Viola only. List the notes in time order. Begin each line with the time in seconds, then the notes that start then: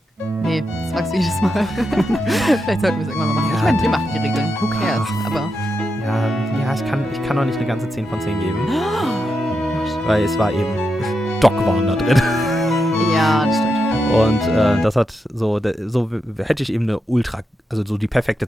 0.45 C#4
0.94 C#4
1.43 C#4
1.91 C#4
2.39 B3
2.88 B3
3.36 C#4
3.85 C#4
4.34 C#4
4.82 C#4
5.31 E4
5.79 E4
6.02 C#4
6.53 C#4
6.79 D#4
7.04 E4
7.56 D#4
8.06 E4
8.56 F#4
8.80 G#4
9.04 D#4
10.03 E4
10.53 G#4
10.76 F#4
11.50 E4
11.99 D4
12.23 E4
13.43 C#4
13.67 C#4
13.92 D4
14.41 B3